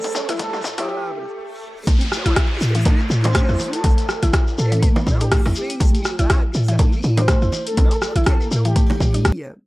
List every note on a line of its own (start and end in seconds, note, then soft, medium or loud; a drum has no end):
0.00 0.29 A4 loud
0.00 riser medium
0.04 closed hi-hat soft
0.04 mid tom medium
0.04 shekere soft
0.15 mid tom loud
0.15 shekere loud
0.29 0.36 A1 medium
0.29 0.38 E4 loud
0.29 closed hi-hat soft
0.29 mid tom medium
0.29 shekere soft
0.39 0.47 A3 medium
0.39 0.60 A4 medium
0.39 kick loud
0.39 closed hi-hat medium
0.39 mid tom loud
0.39 shekere medium
0.53 mid tom medium
0.53 shekere soft
0.64 0.89 A2 medium
0.64 mid tom loud
0.64 shekere loud
0.78 0.87 E4 loud
0.78 1.46 G4 loud
0.78 closed hi-hat soft
0.78 mid tom medium
0.78 shekere soft
0.89 swell medium
1.87 1.97 A1 loud
1.87 1.95 A3 medium
1.87 kick loud
1.87 closed hi-hat medium
1.87 downlifter medium
1.87 high bongo medium
1.87 shekere medium
2.01 closed hi-hat soft
2.01 shekere soft
2.12 cross-stick medium
2.12 shekere loud
2.26 2.33 A1 medium
2.26 2.35 E4 loud
2.26 closed hi-hat soft
2.26 shekere soft
2.36 2.50 E4 medium
2.36 kick loud
2.36 cross-stick loud
2.36 closed hi-hat medium
2.36 shekere medium
2.61 2.93 A2 medium
2.61 shekere loud
2.75 2.85 E3 medium
2.75 closed hi-hat soft
2.75 shekere soft
2.85 2.98 A3 loud
2.85 kick loud
2.85 closed hi-hat medium
2.85 high bongo loud
2.85 low bongo loud
2.85 shekere medium
3.00 shekere soft
3.10 3.42 A2 loud
3.10 shekere medium
3.24 3.30 D4 medium
3.24 3.70 C5 loud
3.24 closed hi-hat soft
3.24 high bongo medium
3.24 low bongo loud
3.24 shekere soft
3.35 3.47 A3 medium
3.35 kick loud
3.35 cross-stick loud
3.35 closed hi-hat medium
3.35 shekere medium
3.49 3.56 E2 loud
3.49 3.55 E4 medium
3.49 shekere soft
3.59 low bongo medium
3.59 shekere medium
3.73 4.22 A4 loud
3.73 closed hi-hat soft
3.73 shekere soft
3.84 3.94 A1 loud
3.84 3.92 A3 medium
3.84 kick loud
3.84 closed hi-hat medium
3.84 high bongo medium
3.84 shekere medium
3.98 closed hi-hat soft
3.98 shekere soft
4.09 cross-stick medium
4.09 shekere medium
4.23 4.30 A1 medium
4.23 4.32 E4 loud
4.23 closed hi-hat soft
4.23 low bongo medium
4.23 shekere soft
4.33 4.46 E4 medium
4.33 kick loud
4.33 cross-stick loud
4.33 closed hi-hat medium
4.33 shekere medium
4.47 shekere soft
4.58 4.90 A2 medium
4.58 4.78 A4 loud
4.58 shekere loud
4.72 4.81 E3 medium
4.72 closed hi-hat soft
4.72 shekere soft
4.82 4.95 A3 loud
4.82 kick loud
4.82 closed hi-hat medium
4.82 shekere medium
4.96 high bongo medium
4.96 low bongo loud
4.96 shekere soft
5.07 5.39 A2 loud
5.07 kick medium
5.07 low bongo medium
5.07 shekere medium
5.20 5.27 D4 medium
5.20 5.40 G4 loud
5.20 closed hi-hat soft
5.20 shekere soft
5.32 5.44 A3 medium
5.32 kick loud
5.32 cross-stick loud
5.32 closed hi-hat medium
5.32 shekere medium
5.46 5.53 E2 medium
5.46 5.51 E4 medium
5.46 high bongo medium
5.46 low bongo medium
5.46 shekere soft
5.56 6.06 G4 medium
5.56 shekere medium
5.70 closed hi-hat medium
5.70 shekere soft
5.80 5.90 A1 loud
5.80 5.88 A3 medium
5.80 kick loud
5.80 closed hi-hat medium
5.80 high bongo medium
5.80 shekere soft
5.95 closed hi-hat soft
5.95 shekere soft
6.05 cross-stick medium
6.05 shekere loud
6.19 6.27 A1 medium
6.19 6.29 E4 loud
6.19 closed hi-hat soft
6.19 shekere soft
6.30 6.43 E4 medium
6.30 kick loud
6.30 cross-stick loud
6.30 closed hi-hat medium
6.30 shekere medium
6.54 6.86 A2 medium
6.54 shekere loud
6.68 6.78 E3 medium
6.68 closed hi-hat soft
6.68 shekere soft
6.79 6.92 A3 loud
6.79 kick loud
6.79 closed hi-hat medium
6.79 high bongo loud
6.79 low bongo medium
6.79 shekere medium
6.92 shekere soft
7.03 7.35 A2 loud
7.03 shekere loud
7.17 7.23 D4 medium
7.17 7.64 C5 medium
7.17 closed hi-hat soft
7.17 high bongo medium
7.17 low bongo loud
7.17 shekere soft
7.28 7.41 A3 medium
7.28 kick loud
7.28 cross-stick loud
7.28 closed hi-hat medium
7.28 shekere medium
7.42 7.50 E2 medium
7.42 7.48 E4 medium
7.42 shekere soft
7.52 low bongo medium
7.52 shekere loud
7.67 8.16 A4 loud
7.67 closed hi-hat soft
7.67 shekere soft
7.77 7.87 A1 loud
7.77 7.85 A3 medium
7.77 kick loud
7.77 closed hi-hat medium
7.77 high bongo medium
7.77 shekere medium
7.91 closed hi-hat soft
7.91 shekere soft
8.02 cross-stick medium
8.02 shekere loud
8.16 8.23 A1 medium
8.16 8.25 E4 loud
8.16 closed hi-hat soft
8.16 low bongo medium
8.16 shekere soft
8.26 8.40 E4 medium
8.26 8.47 A4 medium
8.26 kick loud
8.26 cross-stick loud
8.26 closed hi-hat medium
8.26 shekere medium
8.41 shekere soft
8.51 8.83 A2 medium
8.51 shekere loud
8.65 8.75 E3 medium
8.65 9.32 G4 loud
8.65 closed hi-hat soft
8.65 shekere soft
8.76 8.88 A3 loud
8.76 kick loud
8.76 closed hi-hat medium
8.76 shekere medium
8.90 high bongo medium
8.90 low bongo loud
8.90 shekere soft
9.00 9.32 A2 loud
9.00 kick medium
9.00 low bongo loud
9.00 shekere medium
9.14 9.20 D4 medium
9.14 closed hi-hat soft
9.14 shekere soft
9.25 9.32 A3 medium
9.25 kick loud
9.25 cross-stick loud
9.25 closed hi-hat medium
9.25 shekere medium